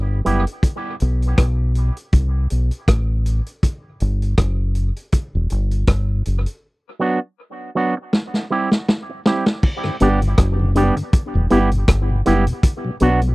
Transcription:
Already playing: fingered electric bass G1
0.25 fingered electric bass F#1, clean electric guitar G3 B3 E4 G4, closed hi-hat
0.47 closed hi-hat
0.63 kick, closed hi-hat
1.00 fingered electric bass B1, closed hi-hat
1.22 closed hi-hat
1.38 fingered electric bass B1, kick, cross-stick, closed hi-hat
1.75 closed hi-hat
1.97 closed hi-hat
2.12 fingered electric bass C2, kick, closed hi-hat
2.50 fingered electric bass B1, closed hi-hat
2.71 closed hi-hat
2.88 fingered electric bass A1, kick, cross-stick, closed hi-hat
3.26 closed hi-hat
3.46 closed hi-hat
3.63 kick, closed hi-hat
4.00 fingered electric bass G1, closed hi-hat
4.22 closed hi-hat
4.38 fingered electric bass F#1, kick, cross-stick, closed hi-hat
4.75 closed hi-hat
4.96 closed hi-hat
5.12 kick, closed hi-hat
5.35 fingered electric bass E1
5.50 fingered electric bass G1, closed hi-hat
5.71 closed hi-hat
5.87 fingered electric bass G1, kick, cross-stick, closed hi-hat
6.25 fingered electric bass F#1, closed hi-hat
6.46 closed hi-hat
7.00 clean electric guitar F#3 B3 D4 F#4
7.75 clean electric guitar F#3 B3 D4 F#4
8.13 snare
8.34 snare
8.50 clean electric guitar G3 C4 E4 G4
8.71 snare
8.88 snare
9.09 muted clean electric guitar stroke
9.26 clean electric guitar G3 C4 E4 G4, snare
9.46 snare
9.63 kick, crash
9.84 tonewheel organ G2 D3, cross-stick
10.00 fingered electric bass G1, clean electric guitar G3 B3 D4 G4, tonewheel organ B3 D4 G4, closed hi-hat
10.22 tonewheel organ G2 D3, closed hi-hat
10.38 fingered electric bass F#1, kick, cross-stick, closed hi-hat
10.60 tonewheel organ G2 D3
10.75 clean electric guitar G3 B3 D4 G4, tonewheel organ B3 D4 G4, closed hi-hat
10.96 tonewheel organ G2 D3, closed hi-hat
11.13 kick, closed hi-hat
11.34 fingered electric bass E1, tonewheel organ E2 B2
11.50 fingered electric bass G1, clean electric guitar G3 B3 E4 G4, tonewheel organ B3 E4 G4, closed hi-hat
11.71 tonewheel organ E2 B2, closed hi-hat
11.88 fingered electric bass G1, kick, cross-stick, closed hi-hat
12.10 tonewheel organ E2 B2
12.26 fingered electric bass F#1, clean electric guitar G3 B3 E4 G4, tonewheel organ B3 E4 G4, closed hi-hat
12.47 tonewheel organ E2 B2, closed hi-hat
12.63 kick, closed hi-hat
12.85 tonewheel organ B2 F#3
13.00 fingered electric bass B1, clean electric guitar F#3 B3 D4 F#4, tonewheel organ B3 D4 F#4, closed hi-hat
13.21 tonewheel organ B2 F#3, closed hi-hat

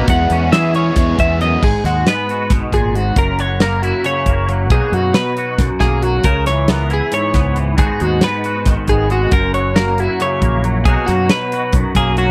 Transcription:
Already playing: clean electric guitar F#3 D#4 F#4
0.08 clean electric guitar E2 F#5, fingered electric bass E2, overdriven electric guitar E3 G#3 B3 E4, kick, closed hi-hat
0.30 fingered electric bass E2, clean electric guitar C#4, closed hi-hat
0.52 fingered electric bass E3, overdriven electric guitar E3 G#3 B3 E4, clean electric guitar E3 G#4 E5, snare, closed hi-hat
0.74 overdriven electric guitar G#3 B3 E4, clean electric guitar C#4 C#5, closed hi-hat
0.96 fingered electric bass E2, overdriven electric guitar E3 G#3 B3 E4, kick, snare, closed hi-hat
1.17 clean electric guitar E2 E5, fingered electric bass E2, overdriven electric guitar G#3 B3 E4, kick, closed hi-hat
1.39 clean electric guitar F#2 D#5, overdriven electric guitar E3 G#3 B3 E4, closed hi-hat
1.62 fingered electric bass G#1, clean electric guitar G#2 G#4, kick, crash
1.84 fingered electric bass D#2, clean electric guitar G#3 F#4, snare, closed hi-hat
2.07 clean electric guitar B3 B4, snare, closed hi-hat
2.29 clean electric guitar F#4, closed hi-hat
2.50 fingered electric bass G#1, clean electric guitar B2, kick, snare, closed hi-hat
2.72 fingered electric bass G#1, clean electric guitar A#2 G#4, kick, closed hi-hat
2.95 clean electric guitar G#2 F#4, closed hi-hat
3.16 fingered electric bass F#1, clean electric guitar F#2 A#4, kick, closed hi-hat
3.39 clean electric guitar F#3 C#5, closed hi-hat
3.60 clean electric guitar A#3 A#4, snare, closed hi-hat
3.82 clean electric guitar E4 F#4, closed hi-hat
4.04 clean electric guitar C#3 C#5, closed hi-hat
4.26 fingered electric bass F#1, clean electric guitar A#3, kick, closed hi-hat
4.49 clean electric guitar F#3, closed hi-hat
4.70 fingered electric bass B1, clean electric guitar B2 F#3 A#3 D#4 G#4, kick, closed hi-hat
4.75 clean electric guitar F#4
4.92 fingered electric bass F#2, clean electric guitar F#3 F#4, closed hi-hat
5.14 clean electric guitar B4, snare, closed hi-hat
5.37 clean electric guitar F#4, closed hi-hat
5.58 fingered electric bass B1, clean electric guitar F#2, kick, snare, closed hi-hat
5.80 fingered electric bass B1, clean electric guitar A#3 G#4, kick, snare, closed hi-hat
6.03 clean electric guitar F#3 F#4, closed hi-hat
6.24 fingered electric bass C#2, clean electric guitar C#3 A#4, kick, closed hi-hat
6.46 clean electric guitar E3 C#5, snare, closed hi-hat
6.68 clean electric guitar B3 A#4, snare, closed hi-hat
6.90 clean electric guitar E4 G#4, closed hi-hat
7.12 clean electric guitar G#2 C#5, closed hi-hat
7.34 fingered electric bass C#2, clean electric guitar B3, kick, snare, closed hi-hat
7.56 clean electric guitar E3, closed hi-hat
7.77 fingered electric bass G#1, clean electric guitar G#2 G#3 B3 D#4 F#4 G#4, kick, closed hi-hat
8.00 fingered electric bass D#2, clean electric guitar G#3 F#4, closed hi-hat
8.21 clean electric guitar B3 B4, snare, closed hi-hat
8.44 clean electric guitar F#4, closed hi-hat
8.66 fingered electric bass G#1, clean electric guitar D#3, kick, snare, closed hi-hat
8.88 fingered electric bass G#1, clean electric guitar B3 G#4, kick, closed hi-hat
9.10 clean electric guitar G#3 F#4, closed hi-hat
9.31 fingered electric bass F#1, clean electric guitar F#2 A#4, kick, closed hi-hat
9.54 clean electric guitar F#3 C#5, closed hi-hat
9.76 clean electric guitar A#3 A#4, snare, closed hi-hat
9.98 clean electric guitar E4 F#4, closed hi-hat
10.19 clean electric guitar C#3 C#5, closed hi-hat
10.42 fingered electric bass A#1, clean electric guitar A#3, kick, closed hi-hat
10.64 clean electric guitar F#3, closed hi-hat
10.85 fingered electric bass B1, clean electric guitar B2 F#3 A#3 D#4 G#4, kick, closed hi-hat
10.90 clean electric guitar F#4
11.06 fingered electric bass F#2, clean electric guitar F#3 F#4, snare, closed hi-hat
11.29 clean electric guitar B4, snare, closed hi-hat
11.52 clean electric guitar F#4, closed hi-hat
11.73 fingered electric bass B1, clean electric guitar F#2, kick, closed hi-hat
11.95 fingered electric bass B1, clean electric guitar A#3 G#4, kick, closed hi-hat
12.17 clean electric guitar F#3 F#4, closed hi-hat

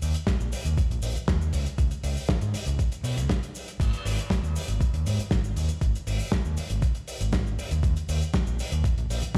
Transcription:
0.02 fingered electric bass D#2, open hi-hat, cabasa
0.14 closed hi-hat, cabasa
0.27 kick, snare, closed hi-hat, cabasa
0.40 fingered electric bass A#1, cabasa
0.52 open hi-hat, cabasa
0.65 fingered electric bass D#2, closed hi-hat, cabasa
0.78 muted fingered electric bass stroke, kick, closed hi-hat, cabasa
0.90 fingered electric bass A#1, closed hi-hat
1.02 fingered electric bass A#1, open hi-hat, cabasa
1.16 muted fingered electric bass stroke, closed hi-hat, cabasa
1.28 fingered electric bass D#2, kick, snare, closed hi-hat, cabasa
1.41 cabasa
1.53 fingered electric bass C#2, open hi-hat, cabasa
1.66 closed hi-hat, cabasa
1.78 fingered electric bass C#2, kick, closed hi-hat, cabasa
1.91 closed hi-hat, cabasa
2.03 fingered electric bass C#2, open hi-hat, cabasa
2.16 open hi-hat, cabasa
2.28 kick, snare, closed hi-hat, cabasa
2.41 fingered electric bass G#2, closed hi-hat, cabasa
2.54 muted fingered electric bass stroke, open hi-hat, cabasa
2.66 fingered electric bass C#2, closed hi-hat, cabasa
2.79 kick, closed hi-hat, cabasa
2.92 closed hi-hat, cabasa
3.04 fingered electric bass B2, open hi-hat, cabasa
3.16 fingered electric bass C#2, closed hi-hat, cabasa
3.29 kick, snare, closed hi-hat, cabasa
3.43 closed hi-hat, cabasa
3.55 open hi-hat, cabasa
3.68 closed hi-hat, cabasa
3.80 fingered electric bass G#1, kick, closed hi-hat, crash, cabasa
3.93 closed hi-hat, cabasa
4.05 fingered electric bass G#1, open hi-hat, cabasa
4.18 closed hi-hat, cabasa
4.30 kick, snare, closed hi-hat, cabasa
4.43 fingered electric bass D#2, cabasa
4.56 open hi-hat, cabasa
4.68 fingered electric bass G#1, closed hi-hat, cabasa
4.81 muted fingered electric bass stroke, kick, closed hi-hat, cabasa
4.94 fingered electric bass D#2, closed hi-hat
5.06 fingered electric bass G#2, open hi-hat, cabasa
5.19 muted fingered electric bass stroke, closed hi-hat, cabasa
5.31 fingered electric bass G#1, kick, snare, closed hi-hat, cabasa
5.44 cabasa
5.56 fingered electric bass D#2, open hi-hat, cabasa
5.69 closed hi-hat, cabasa
5.81 fingered electric bass G#1, kick, closed hi-hat, cabasa
5.95 closed hi-hat, cabasa
6.07 fingered electric bass G#1, open hi-hat, cabasa
6.19 open hi-hat, cabasa
6.32 kick, snare, cabasa
6.45 fingered electric bass D#2, cabasa
6.57 muted fingered electric bass stroke, open hi-hat, cabasa
6.70 fingered electric bass G#1, closed hi-hat, cabasa
6.82 kick, closed hi-hat, cabasa
6.95 closed hi-hat
7.08 open hi-hat, cabasa
7.20 fingered electric bass G#1, closed hi-hat, cabasa
7.33 kick, snare, closed hi-hat, cabasa
7.47 cabasa
7.58 muted fingered electric bass stroke, open hi-hat, cabasa
7.71 fingered electric bass D#2, closed hi-hat, cabasa
7.83 fingered electric bass D#2, kick, closed hi-hat, cabasa
7.96 closed hi-hat, cabasa
8.09 fingered electric bass D#2, open hi-hat, cabasa
8.21 closed hi-hat, cabasa
8.34 kick, snare, closed hi-hat, cabasa
8.47 fingered electric bass A#1, cabasa
8.59 open hi-hat, cabasa
8.72 fingered electric bass D#2, closed hi-hat, cabasa
8.84 muted fingered electric bass stroke, kick, closed hi-hat, cabasa
8.97 fingered electric bass A#1, closed hi-hat
9.10 fingered electric bass A#1, open hi-hat, cabasa
9.22 muted fingered electric bass stroke, closed hi-hat, cabasa

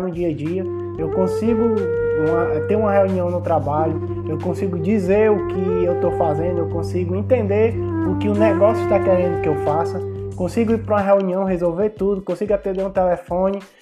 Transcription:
0.10 double bass G2
0.54 shakuhachi F4
0.97 shakuhachi G4
1.12 shakuhachi A4
1.43 shakuhachi A4
1.78 shakuhachi A#4
3.76 shakuhachi F4
3.83 shakuhachi F4
3.92 shakuhachi F4
4.00 shakuhachi F4
4.07 shakuhachi F4
4.14 shakuhachi F4
4.23 shakuhachi F4
4.30 shakuhachi F4
4.47 shakuhachi G4
4.56 shakuhachi G4
4.64 shakuhachi G4
4.71 shakuhachi G4
4.77 shakuhachi G4
4.86 shakuhachi G4
4.93 shakuhachi G4
5.01 shakuhachi G4
5.08 shakuhachi G4
5.16 shakuhachi G4
5.29 double bass G2, shakuhachi F4
5.54 shakuhachi G4
5.68 shakuhachi A4
5.86 shakuhachi G4
7.73 shakuhachi F4
7.91 shakuhachi E4
8.06 shakuhachi D4
8.35 shakuhachi E4
8.56 shakuhachi F4
9.21 shakuhachi G4
10.54 double bass G2

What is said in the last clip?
no dia a dia, eu consigo uma, ter uma reunião no trabalho, eu consigo dizer o que eu estou fazendo, eu consigo entender o que o negócio está querendo que eu faça, consigo ir para uma reunião, resolver tudo, consigo atender um telefone,